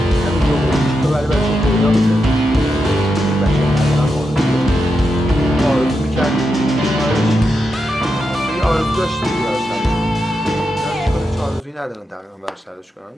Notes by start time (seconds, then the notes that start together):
Already playing: F1 F2 F3
0.11 kick, open hi-hat
0.40 D1 D2 D3, kick, open hi-hat
0.72 C2 C3 C4, snare, open hi-hat
1.01 D1 D2, open hi-hat
1.30 G#1 G#2 G#3, kick, open hi-hat
1.62 A1 A2 A3, kick, open hi-hat
1.94 snare, open hi-hat
2.23 C2 C3 C4, kick, open hi-hat
2.54 D1 D2 D3, kick, open hi-hat
2.84 G1 G2 G3, open hi-hat
3.15 snare, open hi-hat
3.46 D1 D2 D3, kick, open hi-hat
3.77 open hi-hat
4.07 D1 D2, open hi-hat
4.36 C2 C3 C4, snare, open hi-hat
4.66 F1 F2 F3, kick, open hi-hat
4.99 kick, open hi-hat
5.29 D1 D2 D3, kick, open hi-hat
5.58 C2 C3 C4, snare, open hi-hat
5.87 D1 D2, open hi-hat
6.16 C2 C3 C4
6.23 snare
6.37 snare
6.53 snare
6.67 snare
6.78 D2 D3 D4
6.83 snare
6.98 snare
7.09 A1 A2 A3
7.14 snare
7.29 snare
7.42 D2, kick, crash
7.73 F5, open hi-hat
7.89 D5
8.01 C2 C5, snare, open hi-hat
8.21 F5
8.33 D5, open hi-hat
8.49 C5
8.63 D2 F5, kick, open hi-hat
8.81 D5
8.94 C5, open hi-hat
9.22 A#1 A4, open hi-hat
9.26 snare
9.55 open hi-hat
9.72 snare
9.85 A1, kick, open hi-hat
10.15 open hi-hat
10.45 G1, snare, open hi-hat
10.77 open hi-hat
11.06 F1, kick, open hi-hat
11.37 open hi-hat